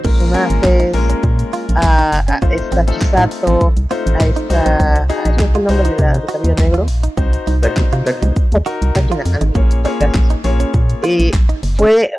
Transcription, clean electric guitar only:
\new Staff \with { instrumentName = "Clean electric guitar" } { \time 4/4 \key bes \minor \tempo 4 = 101 bes16 r16 des'16 r8 ees'16 r16 des'16 r8 f'16 r8 ees'16 r16 des'16 | f'16 r16 c'16 r8 ees'16 r16 c'16 r8 f'16 r8 ees'16 r16 c'16 | c'16 r16 ees'16 r8 f'16 r16 ees'16 r8 ges'16 r8 f'16 r16 ees'16 | c'16 r16 ees'16 r8 f'16 r16 ees'16 r8 ges'16 r8 f'16 r16 ees'16 |
bes16 r16 des'16 r8 ees'16 r16 des'16 r8 f'16 r8 ees'16 r16 des'16 | }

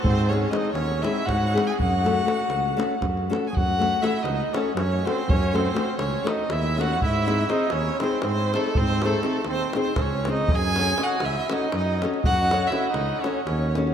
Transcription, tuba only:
\new Staff \with { instrumentName = "Tuba" } { \clef bass \time 7/8 \tempo 4 = 120 gis,4. dis,4 gis,4 | fis,4. cis,4 fis,4 | fis,4. cis,8 r8 fis,4 | fis,4. cis,8 r8 dis,4 |
gis,4. dis,8 r8 gis,4 | gis,4. dis,8 r8 cis,4 | fis,4. cis,8 r8 fis,4 | fis,4. cis,8 r8 dis,4 | }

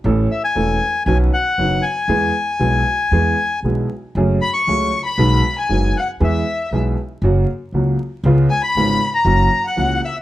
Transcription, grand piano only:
\new Staff \with { instrumentName = "Grand piano" } { \clef bass \time 4/4 \key e \major \tempo 4 = 118 <a,, a, e a cis' a'>8 r8 <e,, e, e a cis' a'>8 r8 <b,, b, dis b cis' fis'>8 r8 <fis,, fis, dis b cis' fis'>8 r8 | <e, e gis b gis'>8 r8 <b,, b, e gis b gis'>8 r8 <e, e gis b gis'>8 r8 <b,, b, e gis b gis'>8 r8 | <fis, fis a cis' gis'>8 r8 <cis, cis fis a cis' gis'>8 r8 <b,, b, dis gis b fis'>8 r8 <fis,, fis, dis gis b fis'>8 r8 | <e, e gis b gis'>8 r8 <b,, b, e gis b gis'>8 r8 <fis, cis fis ais fis'>8 r8 <cis, cis fis ais fis'>8 r8 |
<cis, cis gis b eis'>8 r8 <gis,, gis, cis gis b eis'>8 r8 <fis, e fis ais cis' fis'>8 r8 <cis, cis e ais cis' fis'>8 r8 | }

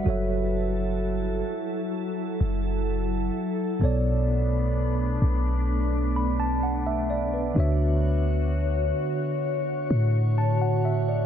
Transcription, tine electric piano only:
\new Staff \with { instrumentName = "Tine electric piano" } { \time 4/4 \key b \minor \tempo 4 = 64 << { fis''16 r2. r8. | r2 r8 b''16 a''16 fis''16 e''16 d''16 b'16~ | b'16 r2 r8. a''16 fis''16 e''16 d''16 | } \\ { <fis fis' a' cis'' e''>1 | <b, b a' cis'' d''>1 | <d d' fis' cis'' e''>1 | } >> }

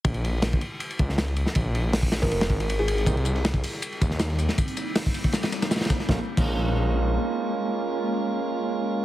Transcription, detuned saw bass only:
\new Staff \with { instrumentName = "Detuned saw bass" } { \clef bass \time 4/4 \key bes \dorian \tempo 4 = 159 bes,,4. r4 des,4~ des,16 r16 | bes,,2 f,,8 aes,,4. | c,4. r4 ees,4~ ees,16 r16 | r1 |
bes,,16 r8 bes,,2~ bes,,16 r4 | r1 | }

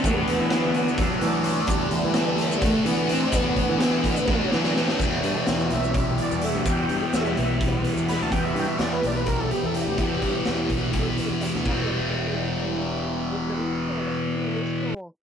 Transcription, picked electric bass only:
\new Staff \with { instrumentName = "Picked electric bass" } { \clef bass \time 7/8 \key e \minor \tempo 4 = 126 e,8 e,16 e4~ e16 e,16 r16 e4 | e,8 e,16 e4~ e16 e,16 r16 e4 | e,8 e,16 e4~ e16 e,16 r16 e4 | e,8 g,16 r16 e,8 b,,4~ b,,16 e,8 d,16 |
e,8 g,16 r16 e,8 b,,4~ b,,16 e,8 d,16 | e,8 g,16 r16 e,8 b,,4~ b,,16 e,8 d,16 | e,8 g,16 r16 e,8 b,,4~ b,,16 e,8 d,16 | e,,2.~ e,,8~ |
e,,2.~ e,,8 | }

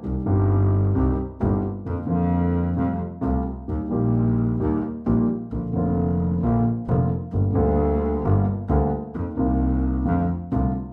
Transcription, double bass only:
\new Staff \with { instrumentName = "Double bass" } { \clef bass \time 4/4 \key bes \major \tempo 4 = 132 c,8 g,,4. c,8 r8 g,,8 r8 | f,8 f,4. f,8 r8 c,8 r8 | ees,8 bes,,4. ees,8 r8 bes,,8 r8 | bes,,8 f,,4. bes,,8 r8 f,,8 r8 |
g,,8 d,4. g,,8 r8 d,8 r8 | f,8 c,4. f,8 r8 c,8 r8 | }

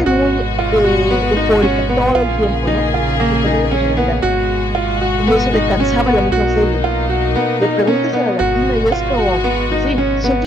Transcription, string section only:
\new Staff \with { instrumentName = "String section" } { \time 4/4 \key gis \dorian \tempo 4 = 115 << { <gis fis'>1 | <ais gis'>1 | <gis fis'>1 | <ais dis'>1 |
<gis fis'>1 | } \\ { b,1 | cis1 | b,1~ | b,1~ |
b,1 | } >> }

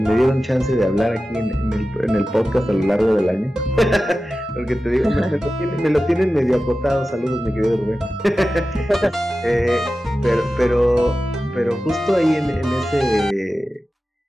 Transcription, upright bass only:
\new Staff \with { instrumentName = "Upright bass" } { \clef bass \time 4/4 \key f \minor \tempo 4 = 162 f,4. c,16 c,8. f,4 des,16 r16 | c,4. g,16 g,8. c,4 e,16 r16 | f,4. c,16 c,8. f,4 c,16 r16 | c,4. g,16 g,8. c,4 e,16 r16 |
f,4. c,16 c,8. f,4 des,16 r16 | c,4. g,16 g,8. c,4 c,16 r16 | f,4. c,16 f,4~ f,16 des,4 | c,4. g,16 c,4~ c,16 g,4 |
f,4. c,16 f,4~ f,16 des,4 | }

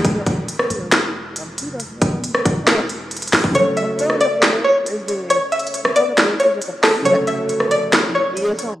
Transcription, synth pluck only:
\new Staff \with { instrumentName = "Synth pluck" } { \time 4/4 \key fis \minor \tempo 4 = 137 r1 | r1 | cis''8 e''4 d''4 cis''4. | cis''8 e''4 d''4 cis''4 a'8 |
cis''8 e''4 d''4 cis''4. | }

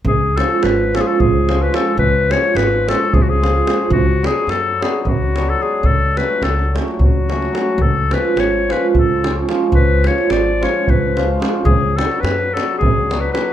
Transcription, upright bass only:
\new Staff \with { instrumentName = "Upright bass" } { \clef bass \time 7/8 \tempo 4 = 109 cis,4 gis,,4 cis,4. | cis,4 gis,,4 cis,4. | cis,4 fis,4 cis,4. | cis,4 cis,4 cis,4. |
cis,4 gis,,4 cis,4. | cis,4 gis,,4 cis,4. | cis,4 fis,4 cis,4. | }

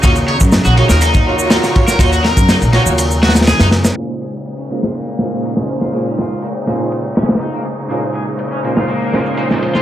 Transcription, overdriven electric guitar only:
\new Staff \with { instrumentName = "Overdriven electric guitar" } { \time 4/4 \key bes \minor \tempo 4 = 122 ees'16 r16 des''16 r8 ges'16 ees'16 bes'16 ees'4 ees'16 r8 bes'16 | ees'16 ges'16 bes'8 ees'16 r16 ees'16 r8. ges'16 r16 aes'16 ees'16 r8 | bes16 r16 aes'16 r8 des'16 bes16 f'16 bes4 bes16 r8 f'16 | bes16 des'16 f'8 bes16 r16 bes16 r8. des'16 r16 ees'16 bes16 r8 |
bes16 r16 aes'16 r8 des'16 bes16 f'16 bes4 bes16 r8 f'16 | }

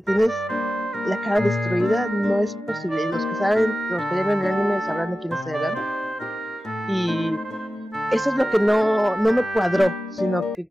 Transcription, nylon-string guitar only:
\new Staff \with { instrumentName = "Nylon-string guitar" } { \time 3/4 \key g \minor \tempo 4 = 137 << { r2. | r2. | r2. | r2. |
r2. | r2. | r2. | r2 d''8 bes'8 | } \\ { g,4 <g bes d'>4 <g bes d'>4 | bes,4 <aes bes d'>4 <aes bes d'>4 | ees4 <bes ees' g'>4 <bes ees' g'>4 | d4 <a d' fis'>4 <a d' fis'>4 |
c4 <c' ees' g'>4 <c' ees' g'>4 | a,4 <a c' ees'>4 <a c' ees'>4 | d4 <c' d' fis'>4 <c' d' fis'>4 | g,4 <g bes d'>4 <g bes d'>4 | } >> }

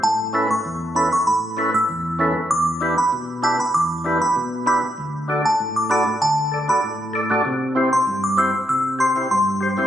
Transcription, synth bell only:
\new Staff \with { instrumentName = "Synth bell" } { \time 4/4 \key d \mixolydian \tempo 4 = 97 a''16 r8 cis'''16 r8 b''16 cis'''16 b''16 r8 e'''16 r4 | d'''16 r8 b''16 r8 a''16 b''16 d'''16 r8 b''16 r8 b''16 r16 | r8. a''16 r16 d'''16 b''16 r16 a''16 r8 b''16 r4 | r8. c'''16 r16 d'''16 e'''16 r16 e'''16 r16 c'''16 r16 c'''8. r16 | }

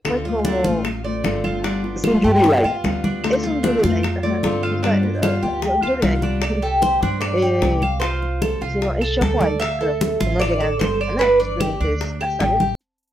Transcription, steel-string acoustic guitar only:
\new Staff \with { instrumentName = "Steel-string acoustic guitar" } { \time 4/4 \key d \dorian \tempo 4 = 151 <d a c' f'>8 <a c' f'>8 <d a c' f'>8 <a c' f'>8 r8 <a c' f'>8 <d a c' f'>4 | <g b f'>8 <b f'>8 <g b f'>8 <b f'>8 r8 <b f'>8 <g b f'>4 | <d a c' f'>8 <a c' f'>8 <d a c' f'>8 <a c' f'>8 r8 <a c' f'>8 <d a c' f'>4 | <g b f'>8 <b f'>8 <g b f'>8 <b f'>8 r8 <b f'>8 <g b f'>4 |
r1 | r1 | r1 | r1 | }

